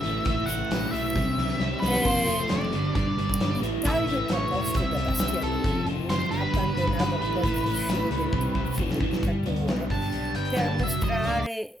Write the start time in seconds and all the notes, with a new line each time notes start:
Already playing: E5
0.03 A1 A2 E3 A3, closed hi-hat
0.25 A1 A2 E3 A3 E5, kick, closed hi-hat
0.46 A1 A2 E3 A3 F#5, closed hi-hat
0.69 A1 A2 E3 A3, snare, closed hi-hat
0.91 B1 A2 E3 A3 E5, closed hi-hat
1.15 C2 C3 G3 C4, kick, snare
1.37 C2 C3 G3 C4, snare
1.49 snare
1.59 C2 C3 G3 C4, snare
1.80 C2 C3 G3 C4 B4, snare
1.93 snare
2.05 F1 F2 C3 F3 C5, kick, crash
2.27 F1 F2 C3 F3, closed hi-hat
2.49 F1 F2 C3 F3 D5, snare, closed hi-hat
2.72 G1 G2 D3 G3, closed hi-hat
2.95 G1 G2 D3 G3 D5, kick, closed hi-hat
3.17 G1 G2 D3 G3, closed hi-hat
3.30 kick
3.40 G1 G2 D3 G3, snare, closed hi-hat
3.60 A1 A2 E3 A3, closed hi-hat
3.85 A1 A2 E3 A3 E5, kick, closed hi-hat
4.07 A1 A2 E3 A3, closed hi-hat
4.29 A1 A2 E3 A3 C#5, snare, closed hi-hat
4.52 E1 A2 E3 A3, closed hi-hat
4.74 C2 C3 G3 C4 E5, kick, closed hi-hat
4.96 C2 C3 G3 C4, closed hi-hat
5.08 kick
5.18 C2 C3 G3 C4, snare, closed hi-hat
5.42 C2 C3 G3 C4 A4, closed hi-hat
5.64 F1 F2 C3 F3, kick, closed hi-hat
5.85 F1 F2 C3 F3, closed hi-hat
6.07 F#1 F2 C3 F3 C5, snare, closed hi-hat
6.31 G1 G2 D3 G3 B4, closed hi-hat
6.54 G1 G2 D3 G3, kick, closed hi-hat
6.75 G1 G2 D3 G3, closed hi-hat
6.87 kick
6.99 G1 G2 D3 G3, snare, closed hi-hat
7.21 A1 A2 E3 A3, closed hi-hat
7.43 A1 A2 E3 A3, kick, closed hi-hat
7.66 A1 A2 E3 A3, closed hi-hat
7.87 A1 A2 E3 A3, snare, closed hi-hat
8.11 C#2 A2 E3 A3, closed hi-hat
8.33 C2 C3 G3 C4, kick
8.54 C2 C3 G3 C4, kick
8.77 E1 E2 B2 E3, kick
8.90 snare
9.00 E1 E2 B2 E3, kick
9.13 snare
9.23 G1 G3, kick, closed hi-hat
9.44 D2 B3 D4, closed hi-hat
9.56 closed hi-hat
9.66 B1 B3, snare, closed hi-hat
9.89 G1 D4 G4 A5, kick, closed hi-hat
10.02 closed hi-hat
10.12 B1 D4 G4, closed hi-hat
10.34 G1 B3 B4 G5, closed hi-hat
10.45 closed hi-hat
10.56 G1 D4 G4 A5, snare, closed hi-hat
10.79 F#1 F#3, kick, closed hi-hat
10.83 E5
11.02 F#1 F#3 D#5, kick, closed hi-hat
11.24 C#2 A3 D4, closed hi-hat
11.28 D5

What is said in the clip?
di voci. Ehm, il taglio proposto da Bastianini abbandonava un po' il cliché del truce vendicatore per mostrare